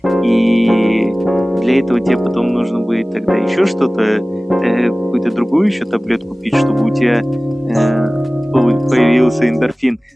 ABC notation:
X:1
M:4/4
L:1/16
Q:"Swing 16ths" 1/4=74
K:Gblyd
V:1 name="Reed electric piano"
[G,DFABc]2 z [G,DFABc]2 z [G,DFABd]3 z [G,DFABe]4- [G,DFABe] z | [G,DFABc]4- [G,DFABc] z [G,DFABc]6 z4 | [D,DEFc]4- [D,DEFc] z [D,DEFe]3 z [D,DEFc]2 [E,EF=Gd]3 z |]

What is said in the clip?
и для этого тебе потом нужно будет тогда еще что-то, э, какую-то другую еще таблетку пить, чтобы у тебя э, появился эндорфин.